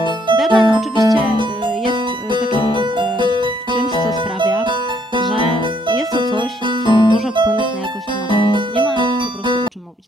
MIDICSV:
0, 0, Header, 1, 2, 480
1, 0, Start_track
1, 0, Tempo, 675676
1, 835, Time_signature, 4, 2, 24, 8
1, 2289, Tempo, 731707
1, 5169, Tempo, 691244
1, 6605, End_track
2, 0, Start_track
2, 0, Title_t, "Harpsichord"
2, 0, Program_c, 0, 6
2, 43, Note_on_c, 0, 69, 57
2, 195, Note_on_c, 0, 76, 61
2, 210, Note_off_c, 0, 69, 0
2, 356, Note_on_c, 0, 69, 60
2, 359, Note_on_c, 0, 57, 55
2, 366, Note_off_c, 0, 76, 0
2, 517, Note_on_c, 0, 84, 66
2, 525, Note_off_c, 0, 69, 0
2, 527, Note_off_c, 0, 57, 0
2, 678, Note_on_c, 0, 69, 58
2, 681, Note_on_c, 0, 57, 57
2, 684, Note_off_c, 0, 84, 0
2, 825, Note_on_c, 0, 38, 73
2, 829, Note_on_c, 0, 83, 89
2, 835, Note_off_c, 0, 69, 0
2, 837, Note_off_c, 0, 57, 0
2, 983, Note_off_c, 0, 38, 0
2, 987, Note_on_c, 0, 71, 59
2, 998, Note_off_c, 0, 83, 0
2, 1151, Note_on_c, 0, 77, 62
2, 1156, Note_off_c, 0, 71, 0
2, 1314, Note_on_c, 0, 59, 61
2, 1316, Note_on_c, 0, 71, 67
2, 1319, Note_off_c, 0, 77, 0
2, 1471, Note_on_c, 0, 83, 64
2, 1482, Note_off_c, 0, 59, 0
2, 1483, Note_off_c, 0, 71, 0
2, 1632, Note_on_c, 0, 59, 57
2, 1632, Note_on_c, 0, 71, 63
2, 1642, Note_off_c, 0, 83, 0
2, 1790, Note_on_c, 0, 38, 68
2, 1792, Note_on_c, 0, 83, 68
2, 1804, Note_off_c, 0, 59, 0
2, 1804, Note_off_c, 0, 71, 0
2, 1948, Note_on_c, 0, 71, 56
2, 1951, Note_off_c, 0, 38, 0
2, 1965, Note_off_c, 0, 83, 0
2, 2107, Note_on_c, 0, 77, 59
2, 2126, Note_off_c, 0, 71, 0
2, 2265, Note_on_c, 0, 59, 52
2, 2265, Note_on_c, 0, 71, 54
2, 2290, Note_off_c, 0, 77, 0
2, 2424, Note_on_c, 0, 83, 61
2, 2441, Note_off_c, 0, 59, 0
2, 2441, Note_off_c, 0, 71, 0
2, 2587, Note_on_c, 0, 59, 54
2, 2588, Note_on_c, 0, 71, 56
2, 2599, Note_off_c, 0, 83, 0
2, 2745, Note_on_c, 0, 40, 61
2, 2749, Note_on_c, 0, 83, 79
2, 2753, Note_off_c, 0, 59, 0
2, 2754, Note_off_c, 0, 71, 0
2, 2905, Note_on_c, 0, 71, 45
2, 2908, Note_off_c, 0, 40, 0
2, 2923, Note_off_c, 0, 83, 0
2, 3058, Note_on_c, 0, 76, 50
2, 3082, Note_off_c, 0, 71, 0
2, 3234, Note_on_c, 0, 59, 48
2, 3236, Note_on_c, 0, 71, 55
2, 3239, Note_off_c, 0, 76, 0
2, 3381, Note_on_c, 0, 81, 53
2, 3408, Note_off_c, 0, 59, 0
2, 3409, Note_off_c, 0, 71, 0
2, 3538, Note_on_c, 0, 59, 47
2, 3538, Note_on_c, 0, 71, 52
2, 3562, Note_off_c, 0, 81, 0
2, 3703, Note_on_c, 0, 83, 69
2, 3704, Note_on_c, 0, 40, 59
2, 3713, Note_off_c, 0, 59, 0
2, 3713, Note_off_c, 0, 71, 0
2, 3867, Note_on_c, 0, 71, 49
2, 3870, Note_off_c, 0, 40, 0
2, 3884, Note_off_c, 0, 83, 0
2, 4023, Note_on_c, 0, 76, 49
2, 4045, Note_off_c, 0, 71, 0
2, 4188, Note_on_c, 0, 71, 49
2, 4192, Note_on_c, 0, 59, 46
2, 4203, Note_off_c, 0, 76, 0
2, 4355, Note_on_c, 0, 80, 52
2, 4368, Note_off_c, 0, 71, 0
2, 4369, Note_off_c, 0, 59, 0
2, 4515, Note_on_c, 0, 59, 44
2, 4521, Note_on_c, 0, 71, 49
2, 4534, Note_off_c, 0, 80, 0
2, 4672, Note_on_c, 0, 45, 63
2, 4672, Note_on_c, 0, 84, 72
2, 4686, Note_off_c, 0, 59, 0
2, 4689, Note_off_c, 0, 71, 0
2, 4834, Note_on_c, 0, 72, 46
2, 4838, Note_off_c, 0, 45, 0
2, 4851, Note_off_c, 0, 84, 0
2, 4999, Note_on_c, 0, 76, 51
2, 5010, Note_off_c, 0, 72, 0
2, 5150, Note_on_c, 0, 60, 47
2, 5153, Note_on_c, 0, 72, 55
2, 5170, Note_off_c, 0, 76, 0
2, 5325, Note_on_c, 0, 81, 51
2, 5332, Note_off_c, 0, 60, 0
2, 5333, Note_off_c, 0, 72, 0
2, 5490, Note_on_c, 0, 72, 52
2, 5493, Note_on_c, 0, 60, 49
2, 5500, Note_off_c, 0, 81, 0
2, 5642, Note_on_c, 0, 44, 64
2, 5644, Note_on_c, 0, 83, 60
2, 5655, Note_off_c, 0, 72, 0
2, 5656, Note_off_c, 0, 60, 0
2, 5806, Note_off_c, 0, 44, 0
2, 5811, Note_on_c, 0, 71, 52
2, 5820, Note_off_c, 0, 83, 0
2, 5963, Note_on_c, 0, 76, 52
2, 5983, Note_off_c, 0, 71, 0
2, 6107, Note_on_c, 0, 59, 49
2, 6107, Note_on_c, 0, 71, 53
2, 6138, Note_off_c, 0, 76, 0
2, 6270, Note_on_c, 0, 86, 79
2, 6288, Note_off_c, 0, 59, 0
2, 6288, Note_off_c, 0, 71, 0
2, 6437, Note_on_c, 0, 59, 54
2, 6439, Note_on_c, 0, 71, 53
2, 6447, Note_off_c, 0, 86, 0
2, 6601, Note_off_c, 0, 59, 0
2, 6602, Note_off_c, 0, 71, 0
2, 6605, End_track
0, 0, End_of_file